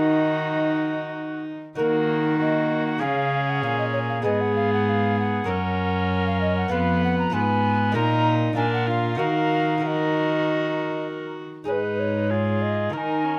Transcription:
Already playing: lute D#3 D#4 F#4 A#4, cello D#3, viola D#4, cor anglais F#4, recorder D#5
1.75 cello D#3, lute D#3 D#4 F#4 A#4, viola A#3, cor anglais F#4, recorder A#4
2.39 viola A#3, cor anglais F#4, recorder D#5
2.87 recorder F#5
2.98 lute C#3 G#3 G#4 C#5, cello C#3, viola C#4, cor anglais G#4, recorder F5
3.49 recorder F#5
3.63 cello A#2, lute A#2, recorder F5
3.79 recorder D#5
3.93 recorder C#5
4.09 recorder F5
4.22 cello G#2, lute G#2 B3 G#4 B4, viola B3, cor anglais G#4, recorder D#5
4.41 recorder F#5
4.56 recorder F5
4.73 recorder F#5
4.89 recorder F5
5.19 recorder F#5
5.44 lute F#2 A#3 A#4 C#5
5.48 cello F#2, viola C#4, cor anglais A#4
6.27 recorder F5
6.41 recorder D#5
6.57 recorder F#5
6.68 cello F2, lute F2 B3 F4 B4, viola B3, cor anglais B4, recorder F5
7.04 recorder F#5
7.19 recorder A#5
7.30 cello G#2, lute G#2 B3 F4 B4, viola B3, recorder G#5
7.34 cor anglais B4
7.92 cello A#2, lute A#2 D#4 F4 A#4, viola D#4, cor anglais A#4, recorder A#5
8.53 cello A#2, lute A#2 D4 F4 A#4, viola D4, cor anglais A#4, recorder G#5
8.73 recorder F#5
8.87 viola F4, recorder F5
9.15 cello D#3, lute D#3 D#4 F#4 A#4, cor anglais A#4, recorder F5
9.19 viola F#4
9.78 lute D#4 F#4 A#4, viola F#4, cor anglais A#4
9.82 recorder F5
9.87 recorder D#5
11.64 cello G#2, lute G#2 D#4 G#4 B4, viola D#4, recorder C#5
11.69 cor anglais B4, recorder B4
12.00 recorder C#5
12.30 viola F4, cor anglais G#4
12.62 recorder D#5
12.89 cello D#3, lute D#3 D#4 A#4, viola D#4, cor anglais A#4, recorder A#5
12.98 recorder G#5
13.24 viola C#4

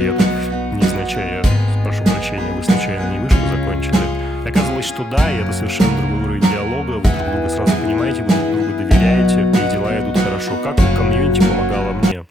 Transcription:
Already playing: steel-string acoustic guitar B2 F#3 B3 D#4 F#4
0.18 upright bass B1, steel-string acoustic guitar F#3 B3 D#4 F#4, upright piano F#4 B4 D#5 F#5, snare, closed hi-hat
0.50 steel-string acoustic guitar B3 D#4 F#4
0.80 upright bass A#1, steel-string acoustic guitar F#3 B3 D#4 F#4, upright piano F#4 B4 D#5 F#5, snare, closed hi-hat
1.13 steel-string acoustic guitar B3 D#4 F#4
1.44 upright bass G#1, steel-string acoustic guitar G#2 D#3 G#3 B3 D#4 G#4, kick, closed hi-hat
2.05 upright bass A#1, steel-string acoustic guitar G#3 B3 D#4, upright piano G#4 B4 D#5 G#5, snare, closed hi-hat
2.10 steel-string acoustic guitar G#4
2.38 steel-string acoustic guitar G#3 B3 D#4 G#4, upright piano B5
2.52 upright piano G#5
2.68 upright bass B1, steel-string acoustic guitar G#3 B3 D#4 G#4, upright piano G#4 B4 D#5 F#5, snare, closed hi-hat
2.99 steel-string acoustic guitar G#3 B3 D#4 G#4
3.30 upright bass C#2, steel-string acoustic guitar C#3 G#3 C#4 F4 G#4, kick, closed hi-hat
3.92 steel-string acoustic guitar G#3 C#4 F4 G#4, upright piano G#4 C#5 F5 G#5, snare, closed hi-hat
4.54 steel-string acoustic guitar G#3 C#4 F4 G#4, upright piano G#4 C#5 F5 G#5, snare, closed hi-hat
4.85 steel-string acoustic guitar C#4 F4 G#4
5.17 steel-string acoustic guitar F#2 C#3 F#3 A#3 C#4 A#4, upright bass F#2, kick, closed hi-hat
5.79 upright bass C#2, steel-string acoustic guitar F#3 A#3 C#4 A#4, upright piano A#4 C#5 F#5 A#5, snare, closed hi-hat
6.41 upright bass D#2, steel-string acoustic guitar F#3 A#3 C#4 A#4, upright piano A#4 C#5 F#5 A#5, snare, closed hi-hat
7.04 upright bass E2, steel-string acoustic guitar E3 B3 E4 G#4, pedal steel guitar E5 F#5, kick, closed hi-hat
7.30 pedal steel guitar G#5
7.66 steel-string acoustic guitar E3 B3 E4 G#4, upright piano G#4 B4 E5 G#5, snare, closed hi-hat
7.98 steel-string acoustic guitar B3 E4 G#4
8.29 steel-string acoustic guitar E3 B3 E4 G#4, upright piano G#4 B4 E5 G#5, snare, closed hi-hat
8.60 steel-string acoustic guitar B3 E4 G#4
8.91 upright bass B1, steel-string acoustic guitar B2 F#3 B3 D#4 F#4, pedal steel guitar E5 G#5, kick, closed hi-hat
9.11 pedal steel guitar D#5
9.17 pedal steel guitar F#5
9.53 steel-string acoustic guitar F#3 B3 D#4, upright piano F#4 B4 D#5 F#5, snare, closed hi-hat
9.57 steel-string acoustic guitar F#4
9.85 steel-string acoustic guitar B3 D#4 F#4
10.15 steel-string acoustic guitar F#3 B3 D#4, upright piano F#4 B4 D#5 F#5, snare, closed hi-hat
10.20 steel-string acoustic guitar F#4
10.47 steel-string acoustic guitar B3 D#4 F#4, upright piano B5
10.77 upright bass F#1, steel-string acoustic guitar F#2 C#3 F#3 A#3 C#4, pedal steel guitar C#5 F#5, kick, closed hi-hat
10.82 steel-string acoustic guitar F#4
11.40 steel-string acoustic guitar F#3 A#3 C#4 F#4, upright piano F#4 A#4 C#5 F#5, snare, closed hi-hat
11.71 steel-string acoustic guitar F#3 A#3 C#4 F#4
12.03 steel-string acoustic guitar F#3 A#3 C#4, upright piano F#4 A#4 C#5 F#5, snare, closed hi-hat
12.07 steel-string acoustic guitar F#4

